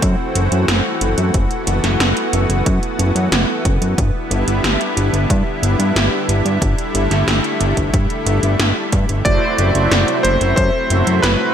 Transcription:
0.00 0.16 F#2 loud
0.00 3.94 E3 medium
0.00 3.94 A3 medium
0.00 1.32 C4 medium
0.00 3.94 F#4 medium
0.00 kick loud
0.00 closed hi-hat medium
0.35 0.49 F#1 medium
0.35 closed hi-hat medium
0.52 0.65 F#2 medium
0.52 closed hi-hat medium
0.68 0.82 F#1 loud
0.68 snare loud
0.68 closed hi-hat medium
1.01 1.15 F#1 medium
1.01 closed hi-hat medium
1.18 1.31 F#2 medium
1.18 closed hi-hat medium
1.34 1.48 F#1 loud
1.34 6.58 B3 medium
1.34 kick loud
1.34 closed hi-hat medium
1.51 closed hi-hat soft
1.67 1.81 F#1 loud
1.67 closed hi-hat medium
1.84 1.97 F#1 medium
1.84 snare soft
1.84 closed hi-hat medium
2.00 2.13 F#1 loud
2.00 snare loud
2.00 closed hi-hat medium
2.17 closed hi-hat soft
2.33 2.47 F#1 loud
2.33 closed hi-hat medium
2.50 2.63 F#1 medium
2.50 closed hi-hat medium
2.66 2.80 F#2 loud
2.66 kick loud
2.66 closed hi-hat medium
2.83 closed hi-hat soft
2.99 3.12 F#1 medium
2.99 closed hi-hat medium
3.15 3.29 F#2 medium
3.15 closed hi-hat medium
3.32 3.45 F#1 loud
3.32 snare loud
3.32 closed hi-hat medium
3.65 3.78 F#1 medium
3.65 kick loud
3.65 closed hi-hat medium
3.81 3.95 F#2 medium
3.81 closed hi-hat medium
3.98 4.11 G1 loud
3.98 9.22 D3 medium
3.98 9.22 G3 medium
3.98 9.22 E4 medium
3.98 kick loud
3.98 closed hi-hat medium
4.31 4.44 G1 loud
4.31 closed hi-hat medium
4.47 4.61 G1 medium
4.47 closed hi-hat medium
4.64 4.77 G1 loud
4.64 snare loud
4.64 closed hi-hat medium
4.81 closed hi-hat soft
4.97 5.10 G1 medium
4.97 closed hi-hat medium
5.13 5.27 G1 medium
5.13 closed hi-hat medium
5.30 5.43 G2 loud
5.30 kick loud
5.30 closed hi-hat medium
5.63 5.76 G1 medium
5.63 closed hi-hat medium
5.79 5.93 G2 medium
5.79 closed hi-hat medium
5.96 6.09 G1 loud
5.96 snare loud
5.96 closed hi-hat medium
6.29 6.42 G1 medium
6.29 closed hi-hat medium
6.45 6.59 G2 medium
6.45 closed hi-hat medium
6.62 6.75 G1 loud
6.62 9.23 A3 medium
6.62 kick loud
6.62 closed hi-hat medium
6.78 closed hi-hat soft
6.95 7.08 G1 loud
6.95 closed hi-hat medium
7.11 7.24 G1 medium
7.11 snare soft
7.11 closed hi-hat medium
7.27 7.41 G1 loud
7.27 snare loud
7.27 closed hi-hat medium
7.44 closed hi-hat soft
7.61 7.74 G1 medium
7.61 closed hi-hat medium
7.77 7.91 G1 medium
7.77 kick medium
7.77 closed hi-hat soft
7.94 8.07 G2 loud
7.94 kick loud
7.94 closed hi-hat medium
8.10 closed hi-hat soft
8.26 8.40 G1 loud
8.26 closed hi-hat medium
8.43 8.56 G1 medium
8.43 closed hi-hat soft
8.59 8.73 G1 loud
8.59 snare loud
8.59 closed hi-hat medium
8.93 9.06 G2 medium
8.93 kick loud
8.93 closed hi-hat medium
9.09 9.22 G1 medium
9.09 closed hi-hat medium
9.25 9.39 F#1 loud
9.25 11.53 C3 medium
9.25 11.53 F#3 medium
9.25 11.53 A3 medium
9.25 9.71 A3 loud
9.25 9.71 E4 medium
9.25 11.53 E4 medium
9.25 9.71 F#4 medium
9.25 9.71 C5 loud
9.25 10.27 D5 loud
9.25 kick loud
9.25 closed hi-hat medium
9.58 9.72 F#1 loud
9.58 closed hi-hat medium
9.75 9.88 F#1 medium
9.75 10.37 A3 medium
9.75 10.37 E4 medium
9.75 10.37 F#4 medium
9.75 10.37 C5 loud
9.75 closed hi-hat medium
9.91 10.05 F#1 loud
9.91 snare loud
9.91 closed hi-hat medium
10.08 closed hi-hat soft
10.23 10.38 F#1 loud
10.23 10.55 C5 medium
10.23 closed hi-hat medium
10.41 10.54 F#1 medium
10.41 10.54 A3 medium
10.41 10.54 E4 medium
10.41 10.54 F#4 medium
10.41 10.54 E5 medium
10.41 closed hi-hat soft
10.56 10.71 F#2 loud
10.56 11.25 C5 loud
10.56 kick loud
10.56 closed hi-hat medium
10.90 11.04 F#1 medium
10.90 11.36 A3 medium
10.90 11.36 E4 medium
10.90 11.36 F#4 medium
10.90 11.36 C5 loud
10.90 closed hi-hat medium
11.07 11.20 F#2 medium
11.07 closed hi-hat soft
11.22 11.37 F#1 loud
11.22 11.53 B4 loud
11.22 snare loud
11.22 closed hi-hat medium
11.40 11.53 A3 medium
11.40 11.53 E4 medium
11.40 11.53 F#4 medium
11.40 11.53 C5 loud

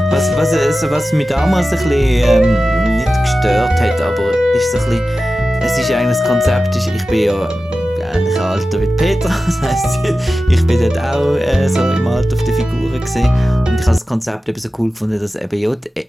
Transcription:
0.00 0.27 F#2 loud
0.00 0.55 D#5 loud
0.11 0.31 F#4 medium
0.31 1.31 A1 medium
0.31 0.52 B4 medium
0.53 0.77 B4 medium
0.53 0.94 E5 medium
0.76 1.40 C5 medium
0.95 1.36 B5 medium
1.36 1.96 D2 medium
1.36 1.79 D4 medium
1.36 1.61 F#5 medium
1.59 1.96 E5 medium
1.80 2.21 F#4 medium
2.01 3.00 A1 medium
2.23 2.43 C5 medium
2.23 2.44 D5 medium
2.42 2.84 E4 medium
2.42 3.05 E5 loud
2.86 3.06 A4 medium
3.06 3.66 B1 loud
3.06 3.48 D#5 medium
3.06 3.29 G5 loud
3.27 3.93 F#5 loud
3.49 3.70 F#4 medium
3.70 4.70 E2 medium
3.70 3.91 B4 medium
3.91 4.79 B4 loud
3.91 4.32 E5 medium
4.33 4.74 B4 medium
4.75 5.35 A1 medium
4.75 5.17 E4 medium
4.75 5.20 C5 medium
5.17 5.59 A4 medium
5.17 5.60 E5 loud
5.38 6.39 B1 medium
5.61 5.82 B4 medium
5.61 5.84 E5 loud
5.82 6.23 D#4 medium
5.82 7.09 D#5 loud
6.24 6.45 F#4 medium
6.45 7.05 F#2 loud
6.45 6.86 D#5 medium
6.87 7.08 F#4 medium
7.08 8.09 E2 medium
7.08 7.29 B4 medium
7.30 7.49 D5 medium
7.50 7.71 D5 medium
7.72 8.13 B4 medium
8.14 8.74 F#2 loud
8.14 8.35 A4 medium
8.35 8.56 E4 medium
8.57 8.98 A4 medium
8.78 9.78 A1 medium
8.99 9.20 A4 medium
9.21 9.62 E4 medium
9.64 9.84 G4 medium
9.84 10.23 B1 loud
9.84 10.25 D#5 medium
10.27 10.46 D#2 medium
10.27 10.68 F#4 medium
10.48 11.47 E2 medium
10.69 10.89 B4 medium
10.90 11.11 D5 medium
11.13 11.53 B4 medium
11.53 12.13 F#2 loud
11.53 11.74 A4 medium
11.75 11.96 E4 loud
11.96 12.37 A4 medium
12.16 13.16 A1 loud
12.39 12.59 A4 medium
12.60 13.01 E4 medium
13.02 13.22 G4 medium
13.22 13.62 B1 loud
13.22 13.65 D#5 medium
13.65 13.85 D#2 medium
13.65 13.98 F#4 medium
13.86 13.98 E2 medium

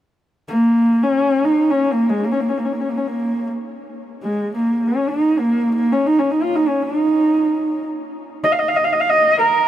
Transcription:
0.49 1.04 A#3 medium
1.03 1.46 C#4 medium
1.45 1.72 D#4 medium
1.71 1.93 C#4 medium
1.92 2.11 A#3 medium
2.10 2.26 G#3 medium
2.24 2.34 A#3 medium
2.32 2.42 C#4 medium
2.41 2.51 A#3 medium
2.49 2.60 C#4 medium
2.58 2.67 A#3 medium
2.65 2.75 C#4 soft
2.73 2.82 A#3 soft
2.81 2.91 C#4 soft
2.90 2.99 A#3 medium
2.97 3.09 C#4 soft
3.08 3.50 A#3 medium
4.23 4.52 G#3 medium
4.54 4.89 A#3 medium
4.88 5.11 C#4 medium
5.09 5.41 D#4 medium
5.40 5.75 A#3 medium
5.75 5.94 A#3 medium
5.92 6.08 C#4 medium
6.07 6.21 D#4 medium
6.19 6.33 C#4 medium
6.31 6.45 D#4 medium
6.43 6.57 F4 medium
6.56 6.70 D#4 medium
6.68 6.84 C#4 medium
6.83 7.86 D#4 medium
8.44 8.54 D#5 medium
8.52 8.61 F5 medium
8.59 8.70 D#5 medium
8.69 8.78 F5 medium
8.76 8.86 D#5 medium
8.84 8.95 F5 medium
8.93 9.02 D#5 medium
9.01 9.11 F5 medium
9.10 9.38 D#5 medium
9.39 9.67 A#4 medium

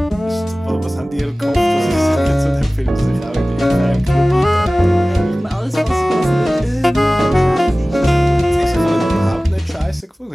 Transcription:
0.00 0.10 E2 medium
0.10 1.03 F2 medium
0.10 0.79 A3 medium
0.10 open hi-hat soft
0.47 closed hi-hat soft
0.69 1.16 D3 medium
0.69 1.16 G3 soft
0.69 1.16 C4 medium
0.69 1.17 F4 soft
0.69 1.17 A4 medium
0.82 closed hi-hat soft
1.06 muted upright bass stroke soft
1.18 1.54 A#2 medium
1.18 ride medium
1.42 1.54 C#3 medium
1.42 1.54 C#4 medium
1.42 ride soft
1.54 1.90 G#2 medium
1.54 1.94 F3 medium
1.54 1.96 F4 medium
1.54 hi-hat pedal soft
1.54 ride medium
1.78 2.25 B3 medium
1.78 2.25 F4 medium
1.78 2.25 F#4 medium
1.78 2.25 A#4 medium
1.78 2.25 D#5 medium
1.78 ride soft
1.91 2.25 F2 medium
1.91 2.15 D#3 medium
1.91 2.16 D#4 medium
1.91 hi-hat pedal medium
1.91 ride medium
2.16 2.60 C#3 medium
2.16 2.61 C#4 medium
2.25 2.61 C#2 medium
2.25 ride medium
2.61 2.97 G#1 medium
2.61 snare soft
2.61 ride medium
2.86 3.32 F3 medium
2.86 3.33 A#3 medium
2.86 3.33 D#4 medium
2.86 3.33 G#4 medium
2.86 3.33 C#5 medium
2.86 kick medium
2.99 3.21 B1 medium
2.99 hi-hat pedal soft
2.99 ride medium
3.22 muted upright bass stroke soft
3.22 ride soft
3.34 3.70 A#1 medium
3.34 3.56 F3 medium
3.34 3.56 A#3 medium
3.34 3.56 D#4 medium
3.34 3.57 G#4 medium
3.34 3.57 C#5 medium
3.34 ride medium
3.58 3.93 C#3 medium
3.58 3.93 C#4 medium
3.58 snare soft
3.70 4.06 B1 medium
3.70 3.91 F#3 medium
3.70 3.92 B3 medium
3.70 3.92 F4 medium
3.70 3.92 A#4 medium
3.70 3.92 D#5 medium
3.70 hi-hat pedal medium
3.70 ride medium
3.94 ride soft
4.06 4.41 C#2 medium
4.06 4.33 F3 medium
4.06 4.34 F4 medium
4.06 hi-hat pedal medium
4.06 ride medium
4.30 4.45 F#3 medium
4.30 4.46 F#4 medium
4.30 ride soft
4.42 4.64 F2 medium
4.42 4.66 G#3 medium
4.42 4.67 G#4 loud
4.42 ride medium
4.66 5.34 F3 medium
4.66 5.35 F4 medium
4.66 muted upright bass stroke soft
4.66 kick medium
4.66 ride medium
4.78 5.13 F#2 medium
4.78 5.00 F3 medium
4.78 5.00 A#3 medium
4.78 5.00 D#4 medium
4.78 5.00 G#4 medium
4.78 5.00 C#5 medium
5.15 5.50 G#2 medium
5.15 5.36 D#3 medium
5.15 5.36 G#3 medium
5.15 5.36 C#4 medium
5.15 5.37 F#4 medium
5.15 5.37 B4 medium
5.15 hi-hat pedal medium
5.15 ride medium
5.51 5.86 A#2 medium
5.51 ride medium
5.74 5.80 D#3 medium
5.74 5.82 D#4 medium
5.74 snare soft
5.86 6.21 D#2 medium
5.86 6.25 F#3 medium
5.86 6.27 F#4 medium
5.86 hi-hat pedal medium
5.86 ride medium
6.10 6.56 F3 medium
6.10 6.56 A#3 medium
6.10 6.56 D#4 medium
6.10 6.57 G#4 medium
6.10 6.57 C#5 medium
6.10 snare soft
6.22 6.45 C#2 medium
6.22 6.49 F3 medium
6.22 6.49 F4 medium
6.22 hi-hat pedal medium
6.22 ride medium
6.45 6.59 D#3 medium
6.45 6.59 D#4 medium
6.45 muted upright bass stroke soft
6.45 snare soft
6.45 ride soft
6.58 6.94 A#1 medium
6.58 ride medium
6.84 6.89 F3 medium
6.84 6.89 F4 medium
6.95 7.29 G#1 medium
6.95 7.28 G#3 medium
6.95 7.29 G#4 loud
6.95 hi-hat pedal soft
6.95 ride medium
7.18 7.64 F3 medium
7.18 7.64 A#3 medium
7.18 7.64 D#4 medium
7.18 7.64 G#4 medium
7.18 7.65 C#5 medium
7.18 snare medium
7.18 ride soft
7.31 7.52 F1 medium
7.31 7.53 F#3 medium
7.31 7.54 F#4 medium
7.31 ride medium
7.55 7.67 F3 medium
7.55 7.68 F4 medium
7.55 snare soft
7.67 7.88 A#1 medium
7.67 7.88 E3 medium
7.67 7.88 A3 medium
7.67 7.88 D4 medium
7.67 7.88 G4 medium
7.67 7.89 C5 medium
7.67 ride medium
7.90 8.02 C#3 medium
7.90 8.22 F3 medium
7.90 8.22 A#3 soft
7.90 8.22 D#4 medium
7.90 8.22 G#4 soft
7.90 8.22 C#5 medium
7.90 muted upright bass stroke soft
7.94 8.04 C#4 medium
8.02 8.37 C#2 medium
8.02 8.36 F3 medium
8.02 hi-hat pedal medium
8.02 ride medium
8.07 8.38 F4 medium
8.27 ride soft
8.37 8.52 F2 medium
8.37 8.76 F3 medium
8.37 hi-hat pedal medium
8.37 ride medium
8.42 8.78 F4 medium
8.50 8.62 C#2 medium
8.62 8.73 A#1 medium
8.62 ride soft
8.74 9.09 A2 medium
8.74 9.46 E3 medium
8.74 8.95 F3 medium
8.74 8.95 A#3 medium
8.74 8.95 D#4 medium
8.74 9.46 E4 medium
8.74 8.96 G#4 medium
8.74 8.96 C5 medium
8.74 ride medium
8.87 snare soft
8.99 9.29 F#3 medium
8.99 9.30 B3 medium
8.99 9.30 E4 medium
8.99 9.30 A4 medium
8.99 9.30 C#5 medium
8.99 snare soft
9.10 9.31 G2 medium
9.10 hi-hat pedal medium
9.10 ride medium
9.32 muted upright bass stroke soft
9.45 9.80 E2 medium
9.45 ride medium
9.57 snare soft
9.69 snare soft
9.80 10.01 D2 medium
9.80 ride medium

